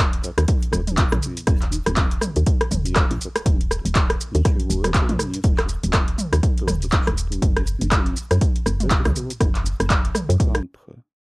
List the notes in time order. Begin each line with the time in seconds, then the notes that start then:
Already playing: D#1
0.13 closed hi-hat
0.24 shaker
0.38 D#2, cross-stick, closed hi-hat, shaker
0.48 kick, closed hi-hat, shaker
0.62 closed hi-hat
0.73 D#1, cross-stick, shaker
0.87 closed hi-hat, mid tom, shaker
0.98 kick, clap, closed hi-hat, shaker
1.12 A#1, cross-stick, closed hi-hat, mid tom
1.23 shaker
1.37 closed hi-hat, shaker
1.47 D#1, kick, cross-stick, closed hi-hat, shaker
1.62 clap, closed hi-hat
1.72 shaker
1.86 D#1, cross-stick, closed hi-hat, shaker
1.97 kick, clap, closed hi-hat, shaker
2.11 closed hi-hat
2.21 cross-stick, mid tom, shaker
2.36 D#2, closed hi-hat, shaker
2.47 kick, closed hi-hat, shaker
2.61 cross-stick, closed hi-hat
2.71 D#1, mid tom, shaker
2.86 closed hi-hat, shaker
2.96 kick, cross-stick, clap, closed hi-hat, shaker
3.11 A#1, closed hi-hat
3.21 shaker
3.36 cross-stick, closed hi-hat, shaker
3.46 D#1, kick, closed hi-hat, shaker
3.61 closed hi-hat
3.71 cross-stick, shaker
3.85 D#1, closed hi-hat, shaker
3.95 kick, clap, closed hi-hat, shaker
4.10 cross-stick, closed hi-hat
4.21 shaker
4.35 D#2, closed hi-hat, shaker
4.45 kick, cross-stick, closed hi-hat, shaker
4.60 closed hi-hat
4.70 D#1, shaker
4.84 cross-stick, closed hi-hat, mid tom, shaker
4.95 kick, clap, closed hi-hat, shaker
5.09 A#1, closed hi-hat, mid tom
5.19 cross-stick, shaker
5.34 closed hi-hat, shaker
5.44 D#1, kick, closed hi-hat, shaker
5.59 cross-stick, clap, closed hi-hat
5.69 shaker
5.84 D#1, closed hi-hat, shaker
5.93 kick, cross-stick, clap, closed hi-hat, shaker
6.08 closed hi-hat
6.18 mid tom, shaker
6.33 D#2, cross-stick, closed hi-hat, shaker
6.43 kick, closed hi-hat, shaker
6.58 closed hi-hat
6.67 D#1, cross-stick, mid tom, shaker
6.82 closed hi-hat, shaker
6.92 kick, clap, closed hi-hat, shaker
7.07 D#1, cross-stick, closed hi-hat
7.18 shaker
7.32 closed hi-hat, shaker
7.42 F#1, kick, closed hi-hat, shaker
7.57 cross-stick, closed hi-hat
7.67 shaker
7.81 F#1, closed hi-hat, shaker
7.92 kick, cross-stick, clap, closed hi-hat, shaker
8.06 closed hi-hat
8.17 shaker
8.31 F#2, cross-stick, closed hi-hat, shaker
8.41 kick, closed hi-hat, shaker
8.56 closed hi-hat
8.66 F#1, cross-stick, shaker
8.80 closed hi-hat, mid tom, shaker
8.91 kick, clap, closed hi-hat, shaker
9.05 C#2, cross-stick, closed hi-hat, mid tom
9.16 shaker
9.30 closed hi-hat, shaker
9.41 F#1, kick, cross-stick, closed hi-hat, shaker
9.55 clap, closed hi-hat
9.66 shaker
9.80 F#1, cross-stick, closed hi-hat, shaker
9.90 kick, clap, closed hi-hat, shaker
10.05 closed hi-hat
10.15 cross-stick, mid tom, shaker
10.29 F#2, closed hi-hat, shaker
10.40 kick, closed hi-hat, shaker
10.55 cross-stick, closed hi-hat